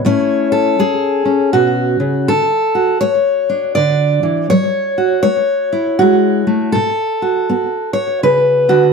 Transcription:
0.05 0.74 A2 medium
0.05 0.79 A3 soft
0.05 1.25 C#4 soft
0.05 0.79 E4 soft
0.05 0.51 C#5 loud
0.52 1.54 A4 medium
0.79 1.48 A3 medium
0.79 1.53 G#4 medium
1.25 2.31 C#4 soft
1.53 1.99 B2 medium
1.53 2.28 F#4 medium
2.00 2.28 C#3 medium
2.28 2.97 D3 medium
2.28 3.00 A4 medium
2.75 4.97 F#4 soft
3.01 3.71 A3 medium
3.01 3.75 C#5 loud
3.49 4.49 D4 soft
3.75 4.23 D3 medium
3.75 4.49 D5 loud
4.23 4.51 E3 medium
4.50 5.20 F#3 medium
4.50 5.21 C#5 loud
4.98 5.98 F#4 soft
5.23 5.94 A3 medium
5.23 6.72 C#5 loud
5.73 6.72 E4 soft
5.99 6.46 G#3 medium
5.99 6.74 F#4 medium
6.47 6.75 A3 medium
6.72 7.44 B2 medium
6.72 7.93 A4 loud
7.22 7.50 F#4 soft
7.49 8.18 B3 medium
7.49 8.69 F#4 soft
7.93 8.23 C#5 medium
8.23 8.69 C#3 medium
8.23 8.93 B4 medium
8.69 8.93 D3 medium
8.69 8.93 F#4 medium

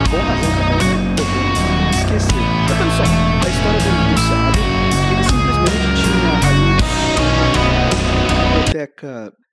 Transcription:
0.05 0.40 B0 medium
0.05 0.41 B1 medium
0.05 0.41 F#2 medium
0.05 0.41 B2 medium
0.05 0.77 D#4 medium
0.05 0.80 D#5 medium
0.05 kick loud
0.05 closed hi-hat medium
0.43 0.77 B0 medium
0.43 0.77 B1 medium
0.43 0.77 F#2 medium
0.43 1.92 B2 medium
0.43 closed hi-hat medium
0.80 1.52 F#1 medium
0.80 1.14 B1 medium
0.80 1.14 F#2 medium
0.80 1.55 D#4 medium
0.80 0.91 F#4 medium
0.80 0.91 F#5 medium
0.80 closed hi-hat medium
1.17 1.90 B1 medium
1.17 1.90 F#2 medium
1.17 1.91 B2 loud
1.17 2.31 F#3 medium
1.17 1.99 F#4 medium
1.17 1.98 F#5 medium
1.17 snare medium
1.17 closed hi-hat medium
1.55 1.90 D#1 medium
1.55 2.30 D#4 medium
1.55 closed hi-hat medium
1.92 2.27 B0 medium
1.92 2.26 B1 medium
1.92 2.27 F#2 medium
1.92 2.30 B2 medium
1.92 closed hi-hat medium
2.29 2.64 A1 medium
2.29 2.65 A2 medium
2.29 2.65 E3 medium
2.29 2.65 A3 loud
2.29 2.65 B3 medium
2.29 2.68 B4 medium
2.29 kick loud
2.29 closed hi-hat medium
2.67 3.02 A1 medium
2.67 3.01 A2 medium
2.67 3.01 E3 medium
2.67 3.02 A3 medium
2.67 3.02 A4 medium
2.67 closed hi-hat medium
3.03 3.76 E1 medium
3.03 3.38 A2 medium
3.03 3.38 E3 medium
3.03 3.39 A3 medium
3.03 3.43 A4 medium
3.03 closed hi-hat medium
3.41 4.14 A2 medium
3.41 4.15 E3 medium
3.41 4.15 A3 loud
3.41 4.13 C#4 medium
3.41 4.13 C#5 medium
3.41 snare loud
3.41 closed hi-hat medium
3.80 4.14 C#1 medium
3.80 closed hi-hat medium
4.17 4.51 A1 medium
4.17 4.51 A2 medium
4.17 4.51 E3 medium
4.17 4.52 E4 medium
4.17 4.54 E5 medium
4.17 closed hi-hat medium
4.54 4.89 F#1 medium
4.54 4.89 F#2 medium
4.54 4.90 C#3 loud
4.54 4.90 F#3 loud
4.54 5.25 F#4 medium
4.54 5.29 F#5 medium
4.54 kick loud
4.54 closed hi-hat medium
4.91 5.26 F#1 medium
4.91 5.25 F#2 medium
4.91 5.26 C#3 medium
4.91 closed hi-hat medium
5.29 6.00 C#2 medium
5.29 5.63 F#2 medium
5.29 5.63 C#3 medium
5.29 5.64 G#4 medium
5.29 5.68 G#5 medium
5.29 kick medium
5.29 closed hi-hat medium
5.66 6.39 F#2 medium
5.66 6.39 C#3 medium
5.66 6.40 F#3 loud
5.66 6.47 A#4 medium
5.66 6.48 A#5 loud
5.66 snare loud
5.66 closed hi-hat medium
6.04 6.38 A#1 medium
6.04 closed hi-hat medium
6.42 6.79 F#1 medium
6.42 6.75 F#2 medium
6.42 6.75 C#3 medium
6.42 6.78 F#4 medium
6.42 6.82 F#5 loud
6.42 closed hi-hat medium
6.78 7.09 B0 loud
6.78 8.72 B1 medium
6.78 7.52 F#2 medium
6.78 7.17 B2 medium
6.78 7.17 F#3 medium
6.78 7.16 D#4 loud
6.78 7.15 D#4 medium
6.78 7.18 D#5 loud
6.78 kick loud
6.78 crash loud
7.16 7.47 B1 medium
7.16 7.54 B2 medium
7.16 7.54 F#3 medium
7.16 7.52 C#4 medium
7.16 7.55 D#4 medium
7.16 7.56 C#5 medium
7.16 ride medium
7.53 7.84 B0 medium
7.53 8.28 F#2 medium
7.53 7.92 B2 medium
7.53 7.92 F#3 medium
7.53 8.62 B3 medium
7.53 7.91 D#4 medium
7.53 8.62 B4 medium
7.53 ride medium
7.91 8.22 B0 medium
7.91 8.29 B2 medium
7.91 8.30 F#3 medium
7.91 8.31 D#4 medium
7.91 snare loud
7.91 ride medium
8.29 8.59 B0 medium
8.29 8.72 F#2 medium
8.29 8.66 B2 medium
8.29 8.67 F#3 medium
8.29 8.65 D#4 medium
8.29 ride medium
8.66 8.72 F#1 medium
8.66 8.72 B2 medium
8.66 8.72 F#3 medium
8.66 8.72 D#4 medium
8.66 ride medium

